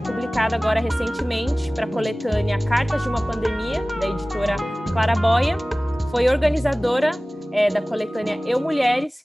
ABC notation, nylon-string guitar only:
X:1
M:4/4
L:1/8
Q:"Swing 16ths" 1/4=106
K:Ebm
V:1 name="Nylon-string guitar"
[G,DEBf]3 [G,DEFB]2 [G,DEFB]3 | [A,CEGB]3 [A,CEGB]2 [A,CEGB]3 | [A,CEFc]3 [A,CEFB]2 z3 | [G,DEFB]3 [G,DEFB]2 [G,DEFB]3 |]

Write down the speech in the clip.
publicada agora recentemente para a coletânea Cartas de uma Pandemia, da editora Claraboia. Foi organizadora é, da coletânea Eu Mulheres,